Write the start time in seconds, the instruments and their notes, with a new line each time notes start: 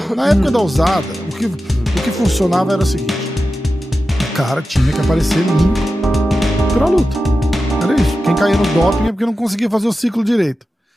0.30 tine electric piano F2 G#3 C4 D#4 G4, kick, closed hi-hat
0.48 closed hi-hat
0.59 closed hi-hat
0.75 kick, closed hi-hat
0.87 snare, closed hi-hat
1.03 closed hi-hat
1.14 closed hi-hat
1.31 closed hi-hat
1.42 closed hi-hat
1.59 closed hi-hat
1.70 kick, closed hi-hat
1.86 kick, snare, closed hi-hat
1.97 tine electric piano G4 C5, snare, closed hi-hat
2.14 tine electric piano F4 A#4, closed hi-hat
2.25 tine electric piano D#4 G#4, kick, closed hi-hat
2.42 tine electric piano C4 F4, closed hi-hat
2.52 tine electric piano C3 A#3 D4 D#4 G4, closed hi-hat
2.70 closed hi-hat
2.81 kick, closed hi-hat
2.98 closed hi-hat
3.09 snare, closed hi-hat
3.26 closed hi-hat
3.37 kick, closed hi-hat
3.54 closed hi-hat
3.65 kick, closed hi-hat
3.82 closed hi-hat
3.92 kick, closed hi-hat
4.09 kick, snare, closed hi-hat
4.20 snare, closed hi-hat
4.37 closed hi-hat
4.48 closed hi-hat
4.65 closed hi-hat
4.76 fingered electric bass F1, kick, closed hi-hat, crash
4.92 tine electric piano G#3 C4 D#4 G4, closed hi-hat
5.03 kick, closed hi-hat
5.20 fingered electric bass G#1, closed hi-hat
5.31 snare, closed hi-hat
5.48 tine electric piano G#3 C4 D#4 G4, closed hi-hat
5.59 fingered electric bass F1, kick, closed hi-hat
5.75 snare, closed hi-hat
5.87 closed hi-hat
6.03 fingered electric bass F1, tine electric piano G#3 C4 D#4 G4, closed hi-hat
6.14 kick, closed hi-hat
6.31 fingered electric bass C2, kick, snare, closed hi-hat
6.42 fingered electric bass G#1, snare, closed hi-hat
6.59 tine electric piano G#3 C4 D#4 G4, kick, closed hi-hat
6.70 fingered electric bass F1, closed hi-hat
6.87 closed hi-hat
6.98 fingered electric bass C2, closed hi-hat
7.15 tine electric piano A#3 D4 D#4 G4, closed hi-hat
7.25 fingered electric bass A#1, kick, closed hi-hat
7.42 kick, closed hi-hat
7.53 fingered electric bass C2, snare, closed hi-hat
7.70 tine electric piano A#3 D4 D#4 G4, closed hi-hat
7.81 closed hi-hat
7.98 fingered electric bass A#1, kick, snare, closed hi-hat
8.09 closed hi-hat
8.26 tine electric piano A#3 D4 D#4 G4, closed hi-hat
8.37 muted fingered electric bass stroke, closed hi-hat
8.53 fingered electric bass C2, kick, snare, closed hi-hat
8.64 snare, closed hi-hat
8.81 fingered electric bass C2, tine electric piano A#3 D4 D#4 G4, closed hi-hat
8.92 fingered electric bass A#1, tine electric piano C4 D4 F4 G#4, closed hi-hat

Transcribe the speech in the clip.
Na época da usada, o que, o que funcionava era o seguinte: o cara tinha que aparecer limpo pra luta. Era isso. Quem caía no doping é porque não conseguia fazer o ciclo direito.